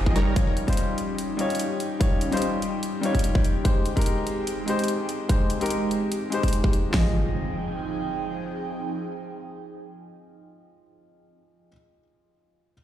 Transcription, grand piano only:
0.00 0.18 F3 medium
0.00 0.18 F4 medium
0.00 0.18 G#4 medium
0.00 0.17 C5 medium
0.00 0.18 D#5 medium
0.35 0.65 G3 medium
0.35 0.65 D#4 medium
0.35 0.65 F4 medium
0.35 0.66 C#5 medium
0.67 0.75 G3 medium
0.67 0.76 D#4 medium
0.67 0.76 F4 medium
0.67 0.76 C5 medium
1.37 1.97 G3 medium
1.37 1.98 D#4 medium
1.37 1.99 F4 medium
1.41 1.99 C#5 medium
2.00 2.29 G3 medium
2.00 2.30 D#4 medium
2.00 2.30 F4 medium
2.00 2.30 C#5 medium
2.31 2.40 G3 medium
2.31 2.40 D#4 medium
2.31 2.41 F4 medium
2.31 2.41 C5 medium
3.01 3.62 G3 medium
3.01 3.62 D#4 medium
3.01 3.63 F4 medium
3.05 3.64 C#5 medium
3.64 3.94 G#3 medium
3.64 3.94 D#4 medium
3.64 3.94 G4 medium
3.64 3.95 C5 medium
3.96 4.04 G#3 medium
3.96 4.05 D#4 medium
3.96 4.05 G4 medium
3.96 4.05 A#4 loud
4.66 5.26 G#3 medium
4.66 5.27 D#4 medium
4.66 5.27 G4 medium
4.70 5.28 C5 medium
5.28 5.58 G#3 medium
5.28 5.58 D#4 medium
5.28 5.59 G4 medium
5.28 5.59 C5 medium
5.60 5.69 G#3 medium
5.60 5.69 D#4 medium
5.60 5.69 G4 medium
5.60 5.70 A#4 medium
6.30 6.91 G#3 medium
6.30 6.91 D#4 medium
6.30 6.92 G4 medium
6.34 6.93 C5 medium
6.91 11.67 F3 medium
6.91 11.68 F4 medium
6.91 11.69 G#4 medium
6.97 11.70 D#5 medium

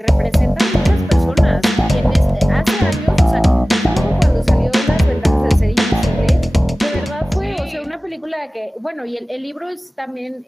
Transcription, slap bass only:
0.08 0.26 F#1 medium
0.34 0.52 F#1 medium
0.74 0.88 F#1 loud
0.86 1.04 F#2 medium
1.11 1.29 E2 loud
1.38 1.55 F#1 medium
1.78 1.86 A1 medium
1.89 1.99 F#1 medium
2.04 2.12 E1 medium
2.15 2.33 F#1 loud
2.41 2.59 F#1 medium
2.67 muted slap bass stroke soft
2.81 2.89 F#2 loud
3.07 3.15 F#1 medium
3.18 3.44 A1 loud
3.44 3.62 B1 medium
3.85 3.92 A1 medium
3.96 4.06 E1 medium
4.11 4.18 F#1 medium
4.22 4.40 E1 medium
4.48 4.65 E1 medium
4.88 4.96 E1 loud
5.00 5.17 E2 loud
5.25 5.53 D2 loud
5.51 5.69 F#1 medium
5.92 5.99 A1 medium
6.03 6.13 E1 medium
6.17 6.29 F#1 medium
6.29 6.46 E1 loud
6.55 6.72 E1 medium
6.80 muted slap bass stroke soft
6.95 7.03 E2 medium
7.21 7.32 F#1 medium
7.32 7.50 A1 medium
7.58 7.76 B1 loud
7.84 7.94 A1 medium
7.99 8.06 A1 medium
8.24 8.32 F#1 medium

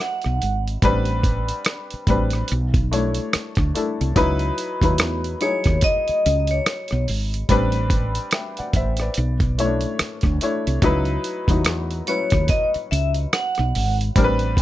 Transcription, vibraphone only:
0.00 0.62 F#5 medium
5.42 5.80 C#5 medium
5.84 6.51 D#5 medium
6.51 7.04 C#5 medium
12.08 12.46 C#5 medium
12.50 12.68 D#5 medium
12.91 13.10 E5 medium
13.33 13.95 F#5 medium

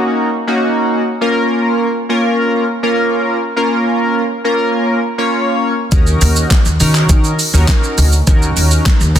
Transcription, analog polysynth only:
0.00 0.29 A#3 medium
0.00 0.29 C#4 medium
0.00 0.29 D#4 medium
0.00 0.29 F#4 loud
0.47 1.02 A#3 medium
0.47 1.02 C#4 medium
0.47 1.02 D#4 medium
0.47 1.02 F#4 loud
1.21 1.87 A#3 medium
1.21 1.87 C#4 medium
1.21 1.87 F4 medium
1.21 1.87 A#4 loud
2.09 2.64 A#3 medium
2.09 2.64 C#4 medium
2.09 2.64 F4 medium
2.09 2.64 A#4 loud
2.83 3.37 A#3 medium
2.83 3.38 C#4 medium
2.83 3.38 F4 medium
2.83 3.38 A#4 loud
3.56 4.22 A#3 medium
3.56 4.22 C#4 medium
3.56 4.22 F4 medium
3.56 4.22 A#4 loud
4.44 4.99 A#3 medium
4.44 4.99 C#4 medium
4.44 4.99 F4 medium
4.44 4.99 A#4 loud
5.18 5.73 A#3 medium
5.18 5.73 C#4 medium
5.18 5.73 F4 medium
5.18 5.73 C#5 loud
5.92 6.57 C#4 medium
5.92 6.57 D#4 medium
5.92 6.57 F#4 medium
5.92 6.57 A#4 loud
6.80 7.35 C#4 medium
6.80 7.35 D#4 medium
6.80 7.35 F#4 medium
6.80 7.35 A#4 loud
7.54 8.08 C#4 medium
7.54 8.08 D#4 medium
7.54 8.08 F#4 medium
7.54 8.09 A#4 loud
8.27 8.93 C#4 medium
8.27 8.93 D#4 medium
8.27 8.93 F#4 medium
8.27 8.93 A#4 loud
9.15 9.19 C#4 medium
9.15 9.19 D#4 medium
9.15 9.19 F#4 medium
9.15 9.19 A#4 loud

